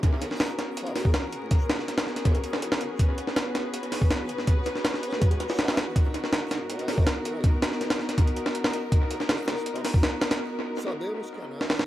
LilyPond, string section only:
\new Staff \with { instrumentName = "String section" } { \time 4/4 \key gis \minor \tempo 4 = 162 << { ais'1~ | ais'1 | b'1~ | b'1 |
ais'1~ | ais'1~ | ais'1~ | ais'1 | } \\ { <b cis' fis' gis'>1~ | <b cis' fis' gis'>1~ | <b cis' fis' gis'>1~ | <b cis' fis' gis'>1 |
<b dis'>1~ | <b dis'>1~ | <b dis'>1~ | <b dis'>1 | } >> }